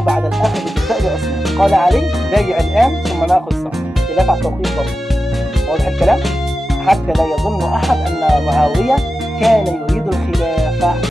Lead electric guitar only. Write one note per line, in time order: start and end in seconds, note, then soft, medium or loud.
0.76 1.47 C5 medium
1.46 1.67 A#4 medium
1.69 1.91 C#5 medium
1.91 2.13 D#5 medium
2.14 2.37 D#5 medium
2.38 3.24 F5 loud
3.97 4.38 C5 loud
4.65 4.88 A#4 medium
4.87 5.54 C#5 medium
5.54 5.76 C5 medium
5.76 5.98 C#5 medium
5.99 6.23 C#5 medium
6.22 6.87 F5 medium
7.15 7.85 A#5 loud
7.84 8.06 G5 medium
8.06 8.30 F5 medium
8.29 8.76 D#5 medium
8.74 10.07 F5 medium
10.35 11.05 C5 medium
11.03 11.09 A#4 medium